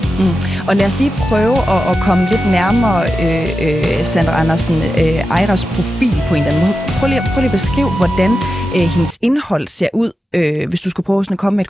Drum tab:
CC |--------|--------|x-------|
RD |xxxxxxxx|xxxxxxxx|-xxxxxxx|
SD |--o---o-|--o---o-|--o---o-|
BD |o--ooo--|o--ooo--|o--ooo--|